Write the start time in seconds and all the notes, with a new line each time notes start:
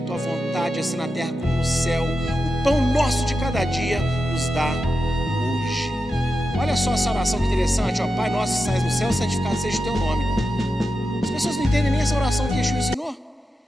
Already playing: B2 D#3 F#3 G#3 B3 D#4 G#4
0.15 B2 G#4 C#5
0.36 B3
0.58 G#4
0.79 F#3
1.01 D#4
1.22 B3
1.42 E1 E3 G#4 E5
1.64 B3
1.84 G#4
2.06 G#3
2.28 E1 E4 G#5
2.50 B3
2.70 G#1 E3 G#4
2.93 B3
3.14 G#4
3.35 G#3
3.55 F#1 E4 F#5
3.78 B3
3.97 E1 E3 G#4 E5
4.20 B3
4.41 G#4
4.64 G#3
4.83 E1 E4 A#5
5.05 B3
5.26 G#1 E3 G#4
5.49 B3
5.69 G#4
5.91 G#3
6.11 E1 E4 G#5
6.33 B3
6.52 F#1 F#3 G#3 A#3 F#4 G#4 F#5
6.76 C#4
6.97 G#4
7.19 A#3
7.39 F#1 F#4 A#5
7.61 C#4
7.81 A#1 F#3 G#4 F#5
8.03 C#4
8.24 G#4
8.46 A#3
8.66 E1 F#4 G#5
8.89 C#4
9.09 F#1 F#3 G#4 A#5, snare
9.31 C#4
9.51 G#4, snare
9.73 A#3, snare
9.95 F#1 F#4, snare
10.17 C#4
10.37 A#1 F#3 G#4, snare
10.59 C#4, snare
10.80 G#4, snare
11.02 A#3
11.22 F#1 F#4 A#5, snare
11.43 C#4, snare
11.64 G#1 G#2 D#3 F#3 B3 D#4 G#4 F#5 G#5, kick, crash
12.07 B3, closed hi-hat
12.49 G#1 F#3 B3 D#4 G#4 F#5, closed hi-hat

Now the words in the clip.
tua vontade, assim na terra como no céu. O pão nosso de cada dia nos dá hoje. Olha só essa oração que interessante, ó, Pai nosso que estás no céu, santificado seja o teu nome. As pessoas não entendem nem essa oração que Yeshua ensinou.